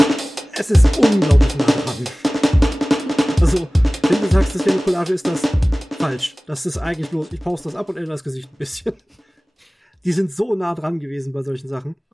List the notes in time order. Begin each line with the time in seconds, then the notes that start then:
0.10 snare
0.19 open hi-hat
0.37 closed hi-hat
0.56 closed hi-hat
0.75 kick, closed hi-hat
0.84 snare
0.93 closed hi-hat
1.03 snare
1.12 closed hi-hat
1.22 snare
1.31 kick, closed hi-hat
1.41 snare
1.50 closed hi-hat
1.60 snare
1.68 snare, closed hi-hat
1.78 snare
1.87 open hi-hat
2.06 closed hi-hat
2.25 snare, closed hi-hat
2.34 snare
2.43 snare, closed hi-hat
2.53 kick
2.62 snare
2.72 closed hi-hat
2.81 snare
2.91 snare
3.00 closed hi-hat
3.10 snare
3.19 snare, closed hi-hat
3.29 snare
3.37 kick, closed hi-hat
3.47 snare
3.56 closed hi-hat
3.75 kick, closed hi-hat
3.85 snare
3.94 closed hi-hat
4.04 snare
4.13 snare, closed hi-hat
4.22 snare
4.31 kick, closed hi-hat
4.41 snare
4.50 closed hi-hat
4.60 snare
4.69 snare, closed hi-hat
4.78 snare
4.87 open hi-hat
5.06 closed hi-hat
5.25 snare, closed hi-hat
5.35 snare
5.44 snare, closed hi-hat
5.53 kick
5.62 kick, closed hi-hat
5.72 snare
5.81 closed hi-hat
5.91 snare
6.00 snare, closed hi-hat
6.10 snare
6.19 open hi-hat
6.37 closed hi-hat
6.56 closed hi-hat
6.75 kick, closed hi-hat
6.85 snare
6.94 closed hi-hat
7.03 snare
7.12 closed hi-hat
7.22 snare
7.31 kick, closed hi-hat
7.41 snare
7.50 closed hi-hat
7.60 snare
7.68 snare, closed hi-hat
7.78 snare
7.87 open hi-hat
8.06 closed hi-hat
8.25 closed hi-hat
8.43 snare, closed hi-hat
8.53 snare
8.62 snare, closed hi-hat
8.72 kick
8.81 kick, closed hi-hat
8.91 snare
9.00 closed hi-hat
9.10 snare
9.19 snare, closed hi-hat
9.28 snare
9.37 snare, closed hi-hat
9.47 snare
9.56 closed hi-hat
9.94 kick, closed hi-hat
10.03 snare
10.12 snare, closed hi-hat
10.22 snare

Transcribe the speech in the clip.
es ist unglaublich nah dran. also, wenn du sagst, das wäre eine Collage, ist das falsch. Das ist eigentlich bloß, ich pause das ab und ändere das Gesicht ein bisschen. Die sind so nah dran gewesen bei solchen Sachen.